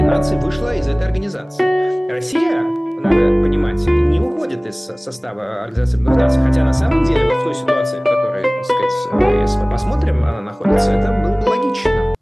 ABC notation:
X:1
M:4/4
L:1/16
Q:"Swing 16ths" 1/4=79
K:Glyd
V:1 name="Hollow-body jazz guitar"
F8 F4 E4 | =F4 F8 z4 | z4 E A B2 d2 d2 =c B B2 | ^G4 z8 B2 A2 |]
V:2 name="Upright piano"
[D,DEFc]16 | [G,D=FAB]16 | [=C,=CEBd]16 | [^G,DFB^g]8 [=G,DAB=f]8 |]
V:3 name="Sub bass" clef=bass
D,,,3 E,,, A,,,2 z8 z2 | G,,,3 G,,, D,,2 z8 B,,,2 | =C,,3 D,, G,,,2 z8 z2 | ^G,,,3 G,,, D,,2 z2 =G,,,4 z2 =F,,,2 |]